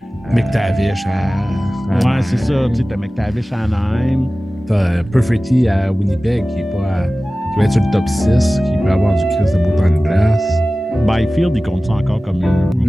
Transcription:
0.00 0.29 F#3 medium
0.00 0.29 A3 medium
0.00 0.28 B3 medium
0.00 0.29 E4 medium
0.13 0.25 G1 medium
0.26 0.53 C2 medium
0.26 1.17 E3 medium
0.26 1.18 G3 medium
0.26 1.18 B3 medium
0.26 1.19 D4 medium
0.31 0.92 E5 medium
0.74 0.86 D2 medium
0.90 1.30 G5 medium
1.19 2.06 C2 medium
1.28 1.38 A#5 medium
1.36 1.97 B5 medium
1.47 2.39 E3 medium
1.47 2.39 G3 medium
1.47 2.39 B3 medium
1.47 2.41 E4 medium
2.38 2.93 D2 medium
2.38 3.37 F#3 medium
2.38 3.38 A3 medium
2.38 3.38 B3 medium
2.38 3.39 D4 medium
3.18 3.30 D2 medium
3.62 4.53 E2 medium
3.91 4.83 F#3 medium
3.91 4.83 A3 medium
3.91 4.84 B3 medium
3.91 4.84 D4 medium
4.53 4.80 D2 medium
5.01 5.13 A1 medium
5.13 5.41 D2 medium
5.13 6.05 F#3 medium
5.13 6.05 A3 medium
5.13 6.06 C4 medium
5.13 6.07 E4 medium
5.62 5.74 E2 medium
6.07 7.00 D2 medium
6.07 6.14 C5 medium
6.34 7.26 F#3 medium
6.34 7.27 A3 medium
6.34 7.27 C4 medium
6.34 7.28 E4 medium
6.34 6.99 D5 loud
6.98 7.24 C2 medium
6.98 7.22 C5 medium
7.24 7.31 G#5 medium
7.30 7.61 A5 medium
7.45 7.57 G1 medium
7.57 7.85 C2 loud
7.57 8.16 G3 medium
7.57 8.19 B3 medium
7.57 8.20 D4 medium
7.57 8.20 E4 medium
7.57 8.22 G5 loud
8.06 8.18 D2 medium
8.17 8.45 D#2 medium
8.17 8.68 G3 medium
8.17 8.68 A#3 medium
8.17 8.69 C#4 medium
8.17 8.70 F4 medium
8.17 8.83 D#5 medium
8.50 8.76 C#2 medium
8.78 9.33 D2 loud
8.78 9.70 B3 medium
8.78 9.70 C4 medium
8.78 9.71 E4 medium
8.78 9.71 F#4 medium
8.78 9.42 E5 medium
9.42 9.68 D2 medium
9.42 9.86 D5 loud
9.70 10.24 E2 medium
9.70 10.68 A3 medium
9.70 10.69 D4 medium
9.70 10.70 F#4 medium
9.70 10.70 G4 medium
10.04 10.97 E5 loud
10.49 10.61 E2 medium
10.91 11.85 D2 medium
10.91 11.90 C4 medium
10.91 11.90 E4 medium
10.91 11.91 F#4 medium
10.91 11.92 B4 medium
10.95 11.85 D5 medium
11.84 12.10 C2 medium
12.31 12.43 G1 medium
12.43 12.71 C2 loud
12.43 12.72 D4 loud
12.43 12.72 E4 medium
12.43 12.72 G4 medium
12.43 12.72 B4 loud

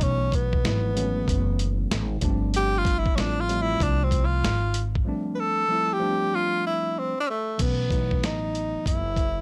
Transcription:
0.00 0.61 B1 loud
0.00 0.57 E3 medium
0.00 0.58 F#3 medium
0.00 0.58 A3 medium
0.00 0.58 B3 medium
0.00 0.37 C#4 loud
0.00 0.59 D#4 medium
0.00 kick loud
0.00 closed hi-hat medium
0.32 1.92 B3 medium
0.32 kick medium
0.32 closed hi-hat medium
0.53 kick medium
0.63 1.25 G#1 loud
0.63 0.92 E3 medium
0.63 0.92 F#3 medium
0.63 0.93 A3 medium
0.63 0.93 B3 medium
0.63 0.94 E4 medium
0.63 snare loud
0.63 closed hi-hat medium
0.95 2.07 E3 medium
0.95 2.07 F#3 medium
0.95 2.08 A3 medium
0.95 2.08 B3 medium
0.95 2.08 C#4 medium
0.95 closed hi-hat medium
1.28 1.88 F#1 loud
1.28 kick medium
1.28 closed hi-hat medium
1.59 closed hi-hat medium
1.91 2.21 G#1 medium
1.91 snare loud
1.91 closed hi-hat loud
2.21 3.13 G1 medium
2.21 3.06 F3 medium
2.21 3.07 G3 medium
2.21 3.07 A3 medium
2.21 2.31 B3 medium
2.21 3.08 D4 medium
2.21 kick loud
2.21 closed hi-hat medium
2.30 3.11 C4 medium
2.54 2.79 G4 loud
2.54 closed hi-hat medium
2.78 3.00 F4 loud
2.85 kick medium
2.85 closed hi-hat medium
2.99 3.17 E4 medium
3.06 kick medium
3.16 3.77 A1 medium
3.16 3.45 F3 medium
3.16 3.45 G3 medium
3.16 3.46 A3 medium
3.16 3.46 C4 medium
3.16 3.21 C#4 medium
3.16 3.42 D4 medium
3.16 3.46 F4 medium
3.16 snare loud
3.16 closed hi-hat medium
3.41 3.63 F4 medium
3.48 4.60 F3 medium
3.48 4.60 G3 medium
3.48 4.60 A3 medium
3.48 4.61 C4 medium
3.48 4.61 F4 medium
3.48 closed hi-hat medium
3.61 3.84 E4 loud
3.80 4.40 C2 loud
3.80 4.05 D4 medium
3.80 kick medium
3.80 closed hi-hat medium
4.04 4.27 C4 medium
4.11 kick medium
4.11 closed hi-hat medium
4.25 4.87 F4 medium
4.44 5.04 G#1 loud
4.44 snare loud
4.44 closed hi-hat loud
4.74 closed hi-hat medium
4.95 kick medium
5.05 5.62 F3 medium
5.05 5.63 G3 medium
5.05 5.63 A3 medium
5.05 5.64 C4 medium
5.05 5.64 D4 medium
5.35 5.42 B4 medium
5.40 5.94 A4 loud
5.68 5.97 F3 medium
5.68 5.98 G3 medium
5.68 5.98 A3 medium
5.68 5.99 C4 medium
5.68 5.99 E4 medium
5.93 6.36 G4 loud
5.99 7.12 F3 medium
5.99 7.12 G3 medium
5.99 7.13 A3 medium
5.99 6.10 B3 medium
5.99 7.14 D4 medium
6.08 7.16 C4 medium
6.35 6.65 F4 loud
6.67 7.00 E4 medium
6.99 7.19 C4 loud
7.20 7.29 D4 medium
7.30 7.63 A3 medium
7.58 8.22 B1 loud
7.58 7.87 E3 medium
7.58 7.87 F#3 medium
7.58 7.88 A3 medium
7.58 7.88 B3 medium
7.58 8.26 B3 medium
7.58 7.88 C#4 medium
7.58 kick loud
7.58 closed hi-hat medium
7.58 crash medium
7.90 9.02 E3 medium
7.90 9.02 F#3 medium
7.90 9.03 A3 medium
7.90 9.03 B3 medium
7.90 9.03 D#4 medium
7.90 kick medium
7.90 closed hi-hat medium
8.11 kick medium
8.22 8.72 A1 medium
8.22 8.87 D#4 medium
8.22 snare loud
8.22 closed hi-hat medium
8.55 closed hi-hat medium
8.74 muted upright bass stroke soft
8.86 9.41 F#1 loud
8.86 9.41 E4 loud
8.86 kick medium
8.86 closed hi-hat medium
9.17 kick medium
9.17 closed hi-hat medium

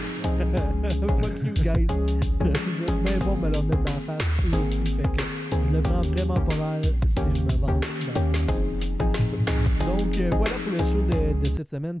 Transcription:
0.00 0.21 F3 medium
0.00 0.21 C4 medium
0.00 0.21 D#4 medium
0.00 0.21 G#4 medium
0.24 0.54 C2 medium
0.24 0.55 F3 medium
0.24 0.55 C4 medium
0.24 0.55 D#4 medium
0.24 0.55 G#4 medium
0.24 closed hi-hat medium
0.57 1.05 C#2 loud
0.57 1.04 F3 medium
0.57 1.04 G#3 medium
0.57 1.04 C#4 medium
0.57 1.04 G#4 loud
0.57 kick loud
0.57 closed hi-hat medium
0.90 closed hi-hat medium
1.08 1.22 A#1 medium
1.08 1.23 F3 medium
1.08 1.23 G#3 medium
1.08 1.23 C#4 medium
1.08 1.23 G#4 medium
1.08 kick medium
1.23 closed hi-hat medium
1.56 1.86 G#1 medium
1.56 closed hi-hat medium
1.75 kick medium
1.89 2.36 C#2 loud
1.89 2.36 F3 medium
1.89 2.36 G#3 medium
1.89 2.36 C#4 medium
1.89 2.36 G#4 loud
1.89 closed hi-hat medium
2.08 closed hi-hat soft
2.22 kick medium
2.22 closed hi-hat medium
2.40 2.54 C2 medium
2.40 2.84 F3 medium
2.40 2.84 G#3 medium
2.40 2.85 C#4 medium
2.40 2.85 G#4 medium
2.55 cross-stick medium
2.55 snare loud
2.55 clap medium
2.55 closed hi-hat medium
2.88 3.18 G1 medium
2.88 3.18 F3 medium
2.88 3.19 G#3 medium
2.88 3.19 C#4 medium
2.88 3.19 G#4 medium
2.88 closed hi-hat medium
3.06 snare medium
3.21 3.68 G#1 loud
3.21 3.68 D#3 medium
3.21 3.68 A#3 medium
3.21 3.68 C4 medium
3.21 3.68 G#4 loud
3.21 kick loud
3.21 closed hi-hat medium
3.54 closed hi-hat medium
3.72 3.86 C2 medium
3.72 3.87 D#3 medium
3.72 3.87 A#3 medium
3.72 3.87 C4 medium
3.72 3.87 G#4 medium
3.72 kick medium
3.87 snare medium
3.87 closed hi-hat medium
4.20 4.50 D#2 medium
4.20 snare loud
4.20 clap loud
4.20 closed hi-hat medium
4.39 kick medium
4.53 5.00 G#1 loud
4.53 5.00 D#3 medium
4.53 5.00 A#3 medium
4.53 5.00 C4 medium
4.53 5.00 G#4 loud
4.53 closed hi-hat medium
4.72 closed hi-hat medium
4.86 closed hi-hat medium
5.04 5.17 C2 medium
5.04 5.48 D#3 medium
5.04 5.48 A#3 medium
5.04 5.48 C4 medium
5.04 5.48 G#4 medium
5.04 kick medium
5.19 cross-stick medium
5.19 snare loud
5.19 clap medium
5.19 closed hi-hat medium
5.51 5.86 C#2 medium
5.51 5.82 D#3 medium
5.51 5.82 A#3 medium
5.51 5.82 C4 medium
5.51 5.83 G#4 medium
5.51 closed hi-hat medium
5.84 6.32 D#2 loud
5.84 6.32 D#3 medium
5.84 6.32 A#3 medium
5.84 6.32 C#4 medium
5.84 6.32 G4 loud
5.84 kick loud
5.84 closed hi-hat medium
6.03 closed hi-hat medium
6.17 closed hi-hat medium
6.36 6.49 C#2 medium
6.36 6.50 D#3 medium
6.36 6.51 A#3 medium
6.36 6.51 C#4 medium
6.36 6.51 G4 medium
6.36 kick medium
6.50 snare medium
6.50 closed hi-hat medium
6.83 7.18 A#1 medium
6.83 closed hi-hat medium
7.02 kick medium
7.16 7.64 D#2 loud
7.16 7.63 D#3 medium
7.16 7.64 A#3 medium
7.16 7.64 C#4 medium
7.16 7.64 G4 loud
7.16 kick medium
7.16 closed hi-hat medium
7.35 closed hi-hat soft
7.49 kick medium
7.49 closed hi-hat medium
7.68 7.81 C#2 medium
7.68 8.12 D#3 medium
7.68 8.12 A#3 medium
7.68 8.12 C#4 medium
7.68 8.12 G4 medium
7.82 cross-stick medium
7.82 snare loud
7.82 clap medium
7.82 closed hi-hat medium
8.01 closed hi-hat medium
8.15 8.45 D#2 medium
8.15 8.46 D#3 medium
8.15 8.46 A#3 medium
8.15 8.46 C#4 medium
8.15 8.46 G4 medium
8.15 closed hi-hat medium
8.34 snare medium
8.48 8.96 F1 loud
8.48 8.67 F3 medium
8.48 8.67 C4 medium
8.48 8.67 D#4 medium
8.48 8.67 G#4 loud
8.48 kick loud
8.48 closed hi-hat medium
8.82 closed hi-hat medium
9.00 9.13 G#1 medium
9.00 9.44 F3 medium
9.00 9.44 C4 medium
9.00 9.44 D#4 medium
9.00 9.44 G#4 medium
9.00 kick medium
9.14 snare medium
9.14 closed hi-hat medium
9.47 9.77 C2 loud
9.47 9.78 F3 medium
9.47 9.78 C4 medium
9.47 9.78 D#4 medium
9.47 9.78 G#4 medium
9.47 snare loud
9.47 clap loud
9.47 closed hi-hat medium
9.66 kick medium
9.80 10.28 F1 loud
9.80 10.27 F3 medium
9.80 10.27 C4 medium
9.80 10.27 D#4 medium
9.80 10.27 G#4 loud
9.80 closed hi-hat medium
9.99 closed hi-hat medium
10.13 closed hi-hat medium
10.31 10.45 G#1 medium
10.31 10.76 F3 medium
10.31 10.76 C4 medium
10.31 10.76 D#4 medium
10.31 10.76 G#4 medium
10.31 kick medium
10.46 cross-stick medium
10.46 snare loud
10.46 clap medium
10.46 closed hi-hat medium
10.79 11.09 C2 medium
10.79 11.10 F3 medium
10.79 11.10 C4 medium
10.79 11.10 D#4 medium
10.79 11.10 G#4 medium
10.79 closed hi-hat medium
11.12 11.57 C#2 loud
11.12 11.30 F3 medium
11.12 11.30 G#3 medium
11.12 11.31 C#4 medium
11.12 11.31 G#4 loud
11.12 kick loud
11.12 closed hi-hat medium
11.45 closed hi-hat medium

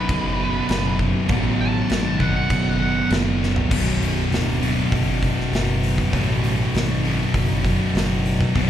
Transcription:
0.00 0.41 B1 loud
0.00 1.27 B1 medium
0.00 0.38 F#2 loud
0.00 1.27 F#2 medium
0.00 0.38 B2 loud
0.00 1.30 B2 medium
0.00 0.96 B4 loud
0.09 0.60 F#1 loud
0.09 kick loud
0.09 crash medium
0.38 0.67 B1 medium
0.38 0.68 F#2 loud
0.38 0.71 B2 loud
0.68 1.20 F#1 loud
0.68 1.28 B1 medium
0.68 1.28 F#2 medium
0.68 1.31 B2 medium
0.68 snare loud
0.68 crash medium
0.99 kick medium
1.28 1.80 A1 loud
1.28 2.78 B1 loud
1.28 2.79 F#2 loud
1.28 2.78 B2 loud
1.28 kick loud
1.28 crash medium
1.61 2.19 A5 loud
1.90 2.41 G#1 loud
1.90 snare loud
1.90 crash medium
2.19 3.68 B1 medium
2.19 3.70 F#2 medium
2.19 3.69 B2 loud
2.19 2.35 F#5 medium
2.19 kick medium
2.36 2.79 F#5 medium
2.50 3.01 F#1 medium
2.50 kick loud
2.50 crash medium
2.79 3.09 B1 medium
2.79 3.09 F#2 loud
2.79 3.08 B2 loud
2.79 3.10 F#5 loud
3.10 3.61 F#1 loud
3.10 3.69 B1 medium
3.10 3.70 F#2 medium
3.10 3.71 B2 loud
3.10 snare loud
3.10 crash medium
3.43 snare medium
3.56 floor tom loud
3.71 3.97 B0 loud
3.71 5.24 B1 loud
3.71 5.21 F#2 loud
3.71 5.21 B2 loud
3.71 kick loud
3.71 crash loud
4.00 4.26 B0 medium
4.00 open hi-hat medium
4.31 4.82 D1 loud
4.31 snare loud
4.31 open hi-hat medium
4.61 6.10 B1 medium
4.61 6.12 F#2 medium
4.61 6.13 B2 loud
4.61 open hi-hat medium
4.92 5.43 F#1 loud
4.92 kick loud
4.92 open hi-hat medium
5.22 5.51 B1 medium
5.22 5.51 F#2 medium
5.22 5.54 B2 medium
5.22 kick medium
5.22 open hi-hat medium
5.40 snare soft
5.51 6.03 F#1 loud
5.51 6.13 B1 medium
5.51 6.12 F#2 medium
5.51 6.15 B2 medium
5.51 snare loud
5.51 open hi-hat medium
5.83 open hi-hat medium
5.98 kick medium
6.13 6.64 A1 loud
6.13 7.66 B1 medium
6.13 7.63 F#2 loud
6.13 7.63 B2 loud
6.13 kick loud
6.13 open hi-hat medium
6.44 open hi-hat medium
6.74 7.24 G#1 loud
6.74 snare loud
6.74 open hi-hat medium
7.03 8.54 B1 medium
7.03 8.54 F#2 medium
7.03 8.57 B2 loud
7.03 open hi-hat medium
7.34 7.85 F#1 medium
7.34 kick loud
7.34 open hi-hat medium
7.63 7.93 B1 medium
7.63 7.93 F#2 medium
7.63 7.96 B2 loud
7.63 kick medium
7.63 open hi-hat medium
7.93 8.45 F#1 loud
7.93 8.54 B1 medium
7.93 8.54 F#2 loud
7.93 8.56 B2 medium
7.93 snare loud
7.93 open hi-hat medium
8.25 open hi-hat medium
8.41 kick medium
8.54 8.70 B0 loud
8.54 8.70 B1 loud
8.54 8.70 F#2 loud
8.54 8.70 B2 loud
8.54 kick loud
8.54 open hi-hat medium

